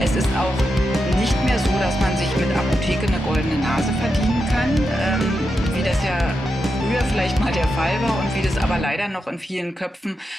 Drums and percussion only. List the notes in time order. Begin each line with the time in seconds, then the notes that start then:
0.07 kick
0.24 kick, crash, china
0.60 kick, china
0.77 kick
0.94 snare, china
1.13 kick
1.30 kick, china
1.48 kick
1.65 kick, snare
2.01 kick, snare
2.37 snare
2.55 snare
2.73 kick, snare
2.91 snare
3.08 kick, crash, china
3.35 kick
3.43 china
3.78 snare, china
4.14 kick, china
4.23 kick
4.50 kick, china
4.77 kick
4.86 china
5.21 snare, china
5.57 kick, china
5.66 kick
5.93 kick, china
6.20 kick
6.29 china
6.64 snare, china
7.00 kick, china
7.10 kick
7.37 kick, china
7.64 kick
7.73 china
8.08 snare, china
8.44 kick, china
8.53 kick
8.62 kick, crash